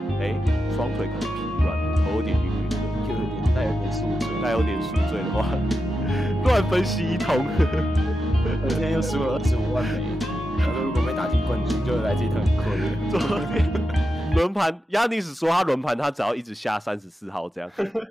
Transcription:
Already playing: F3 G#3 C4 F4 G#4 C5
0.09 G1 G4
0.43 G#1 G#2 G#3 D#4, kick
0.47 A#2 D#3 G#3 A#3 D#4 A#4, ride
0.52 G#4
0.84 D#4 G#5
1.21 F4 C#5, snare, ride, tambourine
1.59 D#2 D#4 D#5, kick
1.93 G#2 G#3 A#3 D#4, kick, ride
1.98 D#4 G#4 A#4
2.33 G#1 F4, kick
2.71 D#4, snare, ride, tambourine
3.09 G#4
3.43 G#1 G#2 C3 F3 D#4, kick, ride
3.49 D#4 F4 G#4
3.63 F5
3.67 G#5
3.84 D#4
4.20 F4 C#5, snare, ride, tambourine
4.59 D#4 C5, kick
4.94 F3 C4 D#4 F5, kick, ride
4.99 D#4 F4 G#4
5.34 C2 F4
5.71 D#4, snare, ride, tambourine
6.09 G1 G#4
6.44 G#1 G#2 A#2 D#3 G#3 A#3 D#4 A#4, kick, ride
6.49 G#4
6.84 D#4
7.20 A#3 D#4 F4 F5, snare, ride, tambourine
7.24 G#4 A#4
7.58 D#2 D#4 D#5, kick
7.93 G#2 G#3 A#3 D#4, kick, ride
7.97 D#4 A#4 G#5
8.02 G#4
8.33 G#1 F4, kick
8.68 D#4 G5, snare, ride, tambourine
9.09 G#4
9.44 G#1 G#2 C3 F3 D#4, kick, ride
9.49 D#4 F4 G#4
9.83 D#4
10.20 F4 C#5, snare, ride, tambourine
10.39 C6
10.58 D#4 C5, kick
10.95 F3 C4 D#4 D#5, kick, ride
10.99 D#4 F4 G#4
11.33 C2 F4, kick
11.70 D#4 C#5, snare, ride, tambourine
12.09 G1 G#4
12.42 G#1 G#2 G#3 A#3 D#4, kick, ride
12.47 A#2 D#3 D#4 A#4
12.51 G#4
12.84 D#4
13.20 F4 F5, snare, ride, tambourine
13.59 D#2 D#4, kick
13.93 G#2 G#3 D#4 G5, kick, ride
13.98 A#3 D#4 A#4
14.02 G#4
14.32 G#1 F4 G#5, kick
14.36 C#6

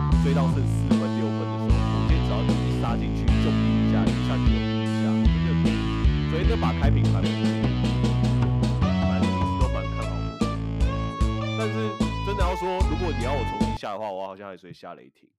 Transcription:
Already playing: D3
0.12 E2 E3, kick, open hi-hat
0.52 A1 A2
0.91 A2 A3, snare, open hi-hat
1.70 A1 A2, kick, open hi-hat
2.09 B1 B2, kick
2.49 snare, open hi-hat
2.88 A1 A2
3.28 A1 A2, kick, open hi-hat
4.06 B1 B2, snare, open hi-hat
4.46 A2 A3, kick
4.86 open hi-hat
5.25 E2 E3, kick
5.64 A1 A2, snare, open hi-hat
6.04 D2 D3, kick
6.44 E2 E3, kick
6.64 high tom
6.83 A1 A2, kick
7.04 snare
7.22 A2 A3, snare
7.44 snare
7.62 B1 B2, mid tom
7.83 snare
8.03 snare
8.23 snare
8.42 mid tom
8.62 snare
8.81 F#2 F#3 E5, floor tom
9.02 floor tom
9.22 B4, snare
9.41 floor tom
9.61 A1 C#5, kick, closed hi-hat
10.01 E5, closed hi-hat
10.41 A1 D5, snare, closed hi-hat
10.80 C#5, kick, closed hi-hat
11.20 A2, kick, closed hi-hat
11.41 D5
11.60 C#5, closed hi-hat
12.00 A1 B4, snare, closed hi-hat
12.40 kick, closed hi-hat
12.44 A4
12.80 F#1 G#4, kick, closed hi-hat
13.20 A4, closed hi-hat
13.60 F#1, snare, closed hi-hat

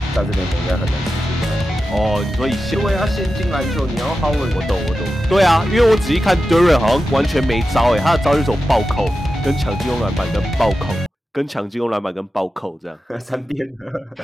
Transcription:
Already playing: C#1 C#2 G#2 C#3
0.15 C#1 C#2 G#2, kick
0.32 F#1 F#2 C#3 F#3, kick, china
0.51 E1 E2 B2 E3, kick
0.69 C#1 C#2 G#2, kick, china
0.87 C#1 C#2 G#2 C#3, kick
1.05 E1 E2 B2 E3, snare, china
1.41 G#1 G#2 D#3 G#3 C#5, snare
1.59 A1 A2 E3 A3, floor tom
1.69 F#5
1.78 C#1 C#2 G#2 C#3 E5, kick, open hi-hat
1.88 C#2 G#2
1.97 C#1 C#2 G#2, kick
2.06 C#2 G#2 D#5
2.15 C#2 G#2, open hi-hat
2.34 C#1 C#2 G#2, kick
2.42 C#2 G#2 E5
2.50 C#1 C#2 G#2 C#5, snare, open hi-hat
2.71 C#1 C#2 G#2
2.79 C#2 G#2 C5
2.88 C#1 C#2 G#2, kick, open hi-hat
2.98 C#2 G#2
3.07 C#1 C#2 G#2 C#5, kick
3.16 C#2 G#2
3.25 C#1 C#2 G#2, kick, open hi-hat
3.35 C#2 G#2
3.43 C#1 C#2 G#2, kick
3.53 C#2 G#2
3.61 C#1 C#2 G#2, open hi-hat
3.79 G#1 C#2 G#2, kick
3.89 C#2 G#2
3.97 A1 A2 E3 A3, snare, open hi-hat
4.16 F#1 A2 E3
4.24 A2 E3
4.33 E1 E2 B2 E3 B4, kick, open hi-hat
4.43 E2 B2
4.51 E1 E2 B2, kick
4.60 E2 B2 E5
4.69 C#1 C#2 G#2 C#3 C#5, kick, open hi-hat
4.79 C#2 G#2
4.88 C#1 C#2 G#2, kick
4.95 C#2 G#2 C5
5.06 C#2 G#2, open hi-hat
5.24 C#1 C#2 G#2, kick
5.32 C#2 G#2 C#5
5.40 C#1 C#2 G#2 G#4, snare, open hi-hat
5.61 C#1 C#2 G#2
5.67 C#2 G#2 F#4
5.79 C#1 C#2 G#2, kick, open hi-hat
5.88 C#2 G#2
5.95 C#1 C#2 G#2 G#4, kick
6.06 C#2 G#2
6.15 C#1 C#2 G#2, kick, open hi-hat
6.25 C#2 G#2
6.34 C#1 C#2 G#2, kick
6.43 C#2 G#2
6.52 C#1 C#2 G#2, open hi-hat
6.70 C#1 C#2 G#2, kick
6.80 C#2 G#2
6.88 C#1 C#2 G#2, snare, open hi-hat
7.06 E1 C#2 G#2
7.16 C#2 G#2
7.24 F#1 F#2 C#3 F#3 D#5, kick, open hi-hat
7.34 F#2 C#3
7.43 F#1 F#2 C#3, kick
7.52 F#2 C#3 G#5
7.61 F#1 F#2 C#3 F#3 F#5, kick, open hi-hat
7.71 F#2 C#3
7.80 F#1 F#2 C#3, kick
7.88 F#2 C#3 E5
7.97 F#2 C#3, open hi-hat
8.16 F#1 F#2 C#3, kick
8.25 F#2 C#3 F#5
8.33 F#1 F#2 C#3, snare, open hi-hat
8.51 F#1 F#2 C#3
8.61 F#2 C#3
8.70 F#1 F#2 C#3 F#5, kick, open hi-hat
8.79 F#2 C#3
8.89 F#1 F#2 C#3, kick
8.97 F#2 C#3 A5
9.06 F#1 F#2 C#3 G#5, kick, open hi-hat
9.15 F#2 C#3
9.25 F#1 F#2 C#3, kick
9.34 F#2 C#3 F#5
9.43 F#1 F#2 C#3, open hi-hat
9.62 C#1 F#2 C#3, kick
9.71 F#2 C#3 G#5
9.80 D1 D2 A2 D3, snare, open hi-hat
9.98 D1 D2 A2
10.08 D2 A2
10.17 A1 A2 E3 A3 C#5, kick, open hi-hat
10.26 A2 E3
10.34 G#1 A2 E3, kick
10.44 A2 E3 F#5
10.53 F#1 F#2 C#3 F#3 E5, kick, open hi-hat
10.63 F#2 C#3
10.71 F#1 F#2 C#3 D#5, kick
10.81 F#2 C#3
10.89 F#2 C#3 C#5, open hi-hat

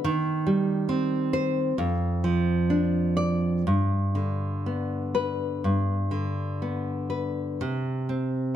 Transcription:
0.04 D#3
0.47 G3
0.89 C4
1.33 C5
1.78 F2
2.24 F3
2.70 D4
3.17 D5
3.67 G2
4.15 D3
4.66 B3
5.15 B4
5.64 G2
6.11 D3
6.62 B3
7.10 B4
7.61 C3
8.09 C4

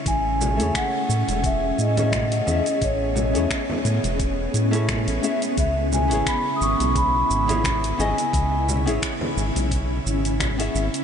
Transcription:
Already playing: C#4
0.06 A1 A3 G#4 G#5, kick, open hi-hat, shaker
0.41 high conga, shaker
0.57 E2 A3 C#4 E4, open hi-hat, shaker
0.61 G#4 C#5
0.75 F#5, finger snap, kick, open hi-hat, shaker
1.09 A2, shaker
1.28 E1, open hi-hat, high conga, shaker
1.44 E5, kick, open hi-hat, shaker
1.78 A2 D#5, shaker
1.96 A3 C#4 E4 G#4 C#5, open hi-hat, low conga, shaker
2.12 finger snap, kick, open hi-hat, high conga, shaker
2.32 open hi-hat
2.46 E2 A3 C#4 E4 G#4 E5, low conga, shaker
2.66 open hi-hat, shaker
2.82 A1 B3 C#5, kick, open hi-hat, shaker
3.15 high conga, shaker
3.34 E2 A3 C#4 E4 G#4 C#5, open hi-hat, shaker
3.51 finger snap, kick, open hi-hat, shaker
3.70 low conga
3.85 A2, open hi-hat, shaker
4.04 E1, open hi-hat, high conga, shaker
4.20 kick, open hi-hat, shaker
4.54 A2, open hi-hat, shaker
4.71 A3 C#4 E4 G#4 C#5, open hi-hat, shaker
4.88 finger snap, kick, open hi-hat, high conga, shaker
5.07 A1, open hi-hat
5.21 A3 C#4 E4 G#4 E5, shaker
5.42 open hi-hat, shaker
5.57 C#2 C#3 E4 E5, kick, open hi-hat, shaker
5.92 G#5, high conga, shaker
6.08 G#1 B3 C#4 E4, open hi-hat, shaker
6.13 G#4 C#5
6.26 B5, finger snap, kick, open hi-hat, shaker
6.56 D#6
6.61 G#1 C#6, shaker
6.80 B1, open hi-hat, high conga, shaker
6.96 B5, kick, open hi-hat, shaker
7.30 G#1, shaker
7.47 B3 C#4 E4 G#4 C#5, open hi-hat, low conga, shaker
7.64 finger snap, kick, open hi-hat, high conga, shaker
7.84 open hi-hat
7.98 G#1 B3 C#4 E4 G#4 D#5 G#5, low conga, shaker
8.18 open hi-hat, shaker
8.33 C#2 C#4, kick, open hi-hat, shaker
8.69 high conga, shaker
8.86 G#1 B3 C#4 E4 G#4 C#5, open hi-hat, shaker
9.02 finger snap, kick, open hi-hat, shaker
9.21 low conga
9.37 G#1, shaker
9.55 B1, open hi-hat, high conga, shaker
9.71 kick, open hi-hat, shaker
10.06 G#1, shaker
10.25 open hi-hat, shaker
10.40 finger snap, kick, open hi-hat, high conga, shaker
10.58 B3 C#4 E4 G#4 E5, open hi-hat
10.75 G#1, shaker
10.94 open hi-hat, shaker

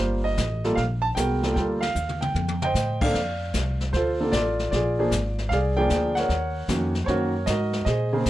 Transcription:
Already playing: G1 G3 A#3 F4 C5
0.24 D#5
0.38 A1, kick, snare, hi-hat pedal
0.64 G3 A#3 F4 A4, snare
0.75 A#1 F5, brush sweep, kick, snare
1.02 A5
1.15 C2 G#3 B3 F#4 A#4 G5, kick, snare, hi-hat pedal
1.43 G3 A#3 F4 A4, snare
1.54 D2 G3 A#3 F4 A4 G5, brush sweep, kick, snare
1.81 F5, snare, ride
1.95 D#2, hi-hat pedal
2.09 mid tom
2.21 G5, mid tom
2.34 F2, high tom
2.48 high tom
2.62 C5 D#5 G5, mid tom
2.74 A2, snare, hi-hat pedal
3.01 D3 A#3 C4 A4 D5 F5, kick, crash
3.14 F2, brush sweep, kick, snare
3.54 C2, kick, snare, hi-hat pedal
3.80 snare
3.93 D2 F4 A4 C5, brush sweep, kick, snare
4.21 D3 A#3 C4 A4
4.32 A1 F4 A4 D5, kick, snare, hi-hat pedal
4.59 snare
4.71 A#1 F4 G#4 D5, brush sweep, kick, snare
4.99 F3 A#3 D4 G#4
5.11 G#1, kick, snare, hi-hat pedal
5.38 snare
5.49 C2 G#4 F5, brush sweep, kick, snare
5.53 D5
5.76 F3 A#3 D4 G#4 G5
5.80 D5
5.90 D2, kick, snare, hi-hat pedal
6.15 A#4 C#5 F#5, snare
6.29 D#2, brush sweep, kick, snare
6.68 F2 D#3 A#3 C#4 F#4, kick, snare, hi-hat pedal
6.95 snare
7.04 F#2 C5 C#5, brush sweep, kick, snare
7.08 D#3 A#3 C#4 F#4 A#4
7.46 G#2 F#4 A#4 D#5, kick, snare, hi-hat pedal
7.73 snare
7.85 A#2 G#4 C5 D#5, brush sweep, kick, snare
8.13 C#3 A#3 C4 G#4
8.26 F2, kick, snare, hi-hat pedal

